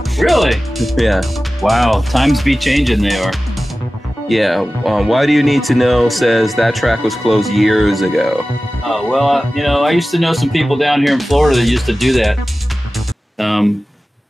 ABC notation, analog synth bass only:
X:1
M:4/4
L:1/16
Q:"Swing 16ths" 1/4=128
K:Bm
V:1 name="Analog synth bass" clef=bass
B,,, z2 B,,,4 B,,, z2 D,, B,,,4- B,,, | z B,,, z B,,,4 B,,, z6 F,,, z | z16 | z16 |
z16 | z16 | B,,, z2 B,,,4 B,,, z2 D,, B,,,4- B,,, |]